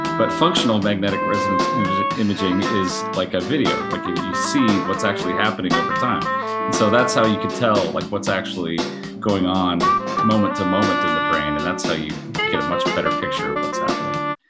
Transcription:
<<
  \new Staff \with { instrumentName = "Clean electric guitar" } { \time 4/4 \key d \major \tempo 4 = 117 <e gis d' g'>16 r8 <gis d' g'>16 r8 <e gis d' g'>16 r16 <e gis d' g'>16 r8 <gis d' g'>16 <e gis d' g'>16 r8. | r1 | r1 | r1 |
r1 | r1 | r1 | }
  \new Staff \with { instrumentName = "Tenor saxophone" } { \time 4/4 \key d \major e'4. r8 c''4. cis''8 | r8 a16 e'16 bis8 a8 r4 a'16 g'16 e'16 g'16 | e'16 bis16 e'16 bis16 a16 bis16 a16 g16 a8 r8 \tuplet 3/2 { g'8 bis8 g'8 } | \tuplet 3/2 { bis8 a4~ } a2~ a16 r8. |
r2. \tuplet 3/2 { g'8 bis8 g'8 } | \tuplet 3/2 { c'8 d'4~ } d'2~ d'16 r8. | \tuplet 3/2 { a'8 d'8 c'8 a'8 d'8 c'8 a'8 d'8 c'8 } d'4 | }
  \new Staff \with { instrumentName = "Tine electric piano" } { \time 4/4 \key d \major r16 <gis b d' g'>8 r16 <gis b d' e'>8. r16 <gis b d' g'>16 <gis b d' e'>8 <b, gis d' e'>4~ <b, gis d' e'>16 | r8. <g bis cis' e'>4~ <g bis cis' e'>16 r8 <g bis cis' fis'>8 <g bis cis' g'>8 r16 <g bis cis' e'>16~ | <g bis cis' e'>16 <g bis cis' g'>8 r16 <g bis cis' e'>8. r16 <g bis cis' e'>16 <g bis cis' fis'>8 <g bis cis' g'>4~ <g bis cis' g'>16~ | <g bis cis' g'>16 r8 <g bis cis' e'>4~ <g bis cis' e'>16 r8 <g bis cis' fis'>8 <g bis cis' fis'>8 r16 <g bis cis' e'>16~ |
<g bis cis' e'>16 <g bis cis' e'>8 r16 <g bis cis' g'>8. r16 <g bis cis' g'>16 <g bis cis' e'>8 <g bis cis' g'>4~ <g bis cis' g'>16 | r8. <fis a c' eis'>4~ <fis a c' eis'>16 r8 <fis a c' fis'>8 <fis a c' e'>8 r16 <fis a c' e'>16~ | <fis a c' e'>16 <fis a c' eis'>8 r16 <fis a c' eis'>8. r16 <fis a c' d'>16 <fis a c' fis'>8 <fis a c' eis'>4~ <fis a c' eis'>16 | }
  \new Staff \with { instrumentName = "Fingered electric bass" } { \clef bass \time 4/4 \key d \major e,4 gis,8 r16 e,8. d,8 r16 e8 r16 | a,4 cis8 r16 a,8. g,8 r16 a,8 r16 | a,4 cis8 r16 a,8. g,8 r16 a,8 r16 | a,4 cis8 r16 a,8. g,8 r16 a,8 r16 |
a,4 cis8 r16 a,8. g,8 r16 a,8. | d,4 fis,8 r16 d,8. c,8 r16 d8. | d,4 fis,8 r16 d,8. c,8 r16 d8. | }
  \new DrumStaff \with { instrumentName = "Drums" } \drummode { \time 4/4 <hh bd>8 hh8 <hh sn tamb>8 <hh bd>8 <hh bd>8 <hh sn>8 <hh sn tamb>8 <hh bd>8 | <cymc bd>8 hh8 <hh sn tamb>8 <hh bd>8 <hh bd>8 <hh sn>8 <hh sn tamb>8 <hh bd>8 | <hh bd>8 hh8 <hh sn tamb>8 <hh bd>8 <hh bd>8 hh8 <hh sn tamb>8 <hh bd>8 | <hh bd>8 hh8 <hh sn tamb>8 <hh bd>8 <hh bd>8 <hh sn>8 <hh sn tamb>8 <hh bd>8 |
<hh bd>8 hh8 <hh sn tamb>8 <hh bd>8 <hh bd>8 hh8 <hh sn tamb>8 sn16 tomfh16 | <hh bd>8 hh8 <hh sn tamb>8 <hh bd>8 <hh bd>8 hh8 <hh sn tamb>8 <hh bd sn>8 | <hh bd>8 hh8 <hh sn tamb>8 <hh bd>8 <hh bd>8 hh8 <hh sn tamb>8 <hh bd>8 | }
>>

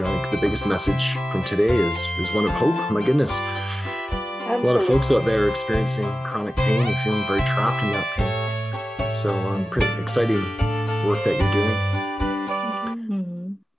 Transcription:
<<
  \new Staff \with { instrumentName = "Violin" } { \time 6/8 \key c \major \tempo 4. = 74 c''8 g''4 e''8 e''8 d''8 | f''8 c'''4 a''8 a''8 g''8 | d''8 g''8 e''8 d''4 d''8 | c''2~ c''8 r8 |
c''8 g''4 e''8 e''8 d''8 | cis''4 r2 | d''8 g'4 a'8 a'8 c''8 | d''4 r2 | }
  \new Staff \with { instrumentName = "Cavaquinho" } { \time 6/8 \key c \major <e' g' c'' e''>8 <g' c'' e''>8 <e' g' c'' e''>8 <e' g' c'' e''>8 <e' g' c'' e''>8 <g' c'' e''>8 | <f' a' c'' f''>8 <a' c'' f''>8 <f' a' c'' f''>8 <f' a' c'' f''>8 <f' a' c'' f''>8 <a' c'' f''>8 | <f' g' b' d''>8 <g' b' d''>8 <f' g' b' d''>8 <f' g' b' d''>8 <f' g' b' d''>8 <g' b' d''>8 | <e' g' c'' e''>8 <g' c'' e''>8 <e' g' c'' e''>8 <e' g' c'' e''>8 <e' g' c'' e''>8 <g' c'' e''>8 |
<e' g' c'' e''>8 <g' c'' e''>8 <e' g' c'' e''>8 <e' g' c'' e''>8 <e' g' c'' e''>8 <g' c'' e''>8 | <g' a' cis'' e''>8 <a' cis'' e''>8 <g' a' cis'' e''>8 <g' a' cis'' e''>8 <g' a' cis'' e''>8 <a' cis'' e''>8 | <d' a' d'' f''>8 <a' d'' f''>8 <d' a' d'' f''>8 <d' a' d'' f''>8 <d' a' d'' f''>8 <a' d'' f''>8 | <d' g' b' d''>8 <g' b' d''>8 <d' g' b' d''>8 <d' g' b' d''>8 <d' g' b' d''>8 <g' b' d''>8 | }
  \new Staff \with { instrumentName = "Trumpet" } { \time 6/8 \key c \major r2. | r2. | r2. | r2. |
r2. | r2. | r2. | r4 g'8 b'8 d''8. r16 | }
  \new Staff \with { instrumentName = "Upright bass" } { \clef bass \time 6/8 \key c \major c,4. c4. | f,4. f4. | g,4. g4. | c,4. c4. |
c4. c4. | a,4. a,4. | a,4. a,4. | g,4. g4. | }
>>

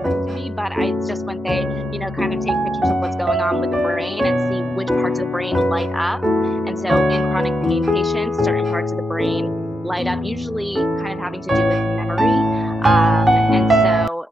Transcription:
<<
  \new Staff \with { instrumentName = "Grand piano" } { \time 4/4 \key b \dorian \tempo 4 = 86 b'4 a'4 cis''4. gis''8 | \tuplet 3/2 { fis''4 e''8~ e''8 d''4 } cis''4 b'4 | \key a \major b'4 a'4 \tuplet 3/2 { cis''4 b'8~ b'8 gis'4 } | gis'4 a'2 a'4 |
cis''4 a''4 \tuplet 3/2 { gis''4 fis''8~ fis''8 e''4 } | }
  \new Staff \with { instrumentName = "Grand piano" } { \time 4/4 \key b \dorian fis,4 <a cis' fis'>4 cis,4 <a cis' fis'>4 | fis,4 <b d' fis'>4 b,4 <b d' fis'>4 | \key a \major fis,4 <a e' fis'>4 <d, a d' fis'>4 <e, e b e'>4 | a,4 <e cis' e'>4 e,4 <e cis' e'>4 |
<a,, a,>4 <a cis' e'>4 <a,, a,>4 <a cis' e'>4 | }
>>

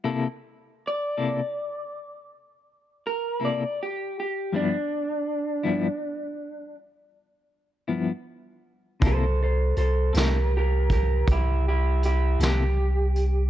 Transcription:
<<
  \new Staff \with { instrumentName = "Clean electric guitar" } { \time 12/8 \key c \major \tempo 4. = 53 r4 d''2. bes'8 d''8 g'8 g'8 | d'2. r2. | <a' c''>8 <a' c''>8 <a' c''>8 <g' bes'>8 <g' bes'>8 <g' bes'>8 <e' g'>8 <e' g'>8 <e' g'>8 g'4. | }
  \new Staff \with { instrumentName = "Clean electric guitar" } { \time 12/8 \key c \major <c bes e' a'>8 r4 <c bes e' a'>8 r2 r8 <c bes e' a'>8 r4 | <g, f b e'>8 r4 <g, f b e'>8 r2 r8 <g, f b e'>8 r4 | <c bes e' a'>8 r4 <c bes e' a'>8 r2 r8 <c bes e' a'>8 r4 | }
  \new Staff \with { instrumentName = "Sub bass" } { \clef bass \time 12/8 \key c \major r1. | r1. | c,4 c,8 c,4. c,4. c,4. | }
  \new DrumStaff \with { instrumentName = "Drums" } \drummode { \time 12/8 r4. r4. r4. r4. | r4. r4. r4. r4. | <hh bd>4 hh8 <hh sn>4 <hh bd>8 <hh bd>4 hh8 <hh sn>4 hh8 | }
>>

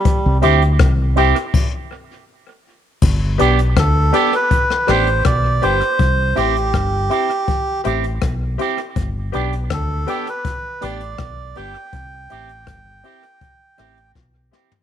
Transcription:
<<
  \new Staff \with { instrumentName = "Upright piano" } { \time 4/4 \key g \major \tempo 4 = 81 r8 <g' c'' e'' g''>16 r8. <g' c'' e'' g''>16 r2 r16 | r8 <g' b' d'' g''>16 r8. <g' b' d'' g''>16 r8. <g' b' d'' g''>16 r8. <g' b' d'' g''>16 r16 | r8 <g' c'' e'' g''>16 r8. <g' c'' e'' g''>16 r8. <g' c'' e'' g''>16 r8. <g' c'' e'' g''>16 r16 | r8 <g' b' d'' g''>16 r8. <g' b' d'' g''>16 r8. <g' b' d'' g''>16 r8. <g' b' d'' g''>16 r16 |
r8 <g' c'' e'' g''>16 r8. <g' c'' e'' g''>16 r8. <g' c'' e'' g''>16 r8. <g' c'' e'' g''>16 r16 | }
  \new Staff \with { instrumentName = "Melodica" } { \time 4/4 \key g \major g8 r2. r8 | r4 a'8. b'8. c''8 d''8 c''8~ | c''8 g'2 r4. | r4 a'8. b'8. d''4 g''8~ |
g''2. r4 | }
  \new Staff \with { instrumentName = "Clean electric guitar" } { \time 4/4 \key g \major r8 <c' e' g'>16 r8. <c' e' g'>16 r2 r16 | r8 <b d' g'>16 r8. <b d' g'>16 r8. <b d' g'>16 r8. <b d' g'>16 r16 | r8 <c' e' g'>16 r8. <c' e' g'>16 r8. <c' e' g'>16 r8. <c' e' g'>16 r16 | r8 <b d' g'>16 r8. <b d' g'>16 r8. <b d' g'>16 r8. <b d' g'>16 r16 |
r8 <c' e' g'>16 r8. <c' e' g'>16 r8. <c' e' g'>16 r8. <c' e' g'>16 r16 | }
  \new Staff \with { instrumentName = "Fingered electric bass" } { \clef bass \time 4/4 \key g \major r16 c,16 d,8 c,8. r2 r16 | g,,8 b,,8 d,8 r4 a,,8 b,,8 g,,16 r16 | c,8 a,,8 g,,8 r4 a,,8 b,,8 r8 | g,,8 b,,8 d,8 r4 a,,8 b,,8 g,,16 r16 |
c,8 a,,8 g,,8 r4 a,,8 b,,8 r8 | }
  \new DrumStaff \with { instrumentName = "Drums" } \drummode { \time 4/4 <hh bd>8 hh16 hh16 <hh bd ss>8 hh16 hh16 <cymc bd>4 r4 | <cymc bd>8 hh16 hh16 <hh bd ss>8 hh16 hh16 <hh bd>16 ss16 <hh ss>16 hh16 <hh bd ss>8 hh16 hh16 | <hh bd>8 hh16 hh16 <hh bd ss>8 hh16 hh16 <hh bd>8 hh16 hh16 <hh bd ss>8 hh16 hh16 | <hh bd>8 hh16 hh16 <hh bd ss>8 hh16 hh16 <hh bd>8 hh16 hh16 <hh bd ss>8 hh16 hh16 |
<hh bd>8 hh16 hh16 <hh bd ss>8 hh16 hh16 <hh bd>8 <hh ss>16 hh16 <bd sn>8 sn16 tomfh16 | }
>>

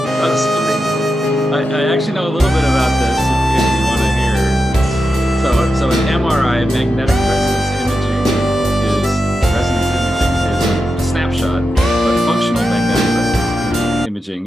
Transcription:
<<
  \new Staff \with { instrumentName = "Harmonica" } { \time 6/8 \key c \major \tempo 4. = 51 ees''2 r4 | g''4 a''4. g''8 | e''2 r4 | g''4 d''8 d''4 e''8 |
f''2 r4 | \key bes \lydian d''4 g''4. f''8 | }
  \new Staff \with { instrumentName = "Twelve-string acoustic guitar" } { \time 6/8 \key c \major <c ees aes c' aes'>8 <aes c' aes'>8 <ees aes c' aes'>8 <c ees aes c' aes'>8 <ees aes c' aes'>8 <aes c' aes'>8 | <c e a e' g'>8 <a e' g'>8 <e a e' g'>8 <c e a e' g'>8 <e a e' g'>8 <a e' g'>8 | <c e a e' g'>8 <a e' g'>8 <e a e' g'>8 <c e a e' g'>8 <e a e' g'>8 <a e' g'>8 | <g, d g b d' g'>8 <g b d' g'>8 <g b d' g'>8 <g, d g b d' g'>8 <g b d' g'>8 <g b d' g'>8 |
<f, c ees a c' f'>8 <ees a c' f'>8 <ees a c' f'>8 <f, c ees a c' f'>8 <ees a c' f'>8 <ees a c' f'>8 | \key bes \lydian <bes, f bes d' f'>8 <bes d' f'>8 <f bes d' f'>8 <bes, f bes d' f'>8 <f bes d' f'>8 <bes d' f'>8 | }
  \new Staff \with { instrumentName = "Overdriven electric guitar" } { \time 6/8 \key c \major <c ees aes c' aes'>2. | <c e g c' g'>2. | <c e g c' g'>2. | <g, d g b d' g'>2. |
<f c' ees' a'>2. | \key bes \lydian bes,4 bes8 d8 bes8 d'8 | }
  \new Staff \with { instrumentName = "Picked electric bass" } { \clef bass \time 6/8 \key c \major r2. | c,4 c,4 c,4 | c,4 c,4 a,,4 | g,,4 g,,4 g,,4 |
f,,4 f,,4 f,,4 | \key bes \lydian bes,,8 bes,,8 bes,,8 bes,,8 bes,,8 e,,8 | }
  \new DrumStaff \with { instrumentName = "Drums" } \drummode { \time 6/8 r4. r4. | <hh bd>8 hh8 hh8 <hh sn>8 hh8 hh8 | <hh bd>8 hh8 <hh bd>8 <hh sn>8 hh8 hh8 | <hh bd>8 hh8 hh8 <hh sn>8 hh8 hh8 |
<hh bd>8 hh8 <hh bd>8 <hh sn>8 hh8 hh8 | <cymc bd>8 hh8 hh8 <hh sn>8 <hh bd>8 hh8 | }
>>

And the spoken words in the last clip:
That was for me. Yeah. I, I, actually know a little bit about this. If, if you want to hear, it's so so an MRI, magnetic resonance imaging, is resonance imaging is a snapshot but functional magnetic resonance imaging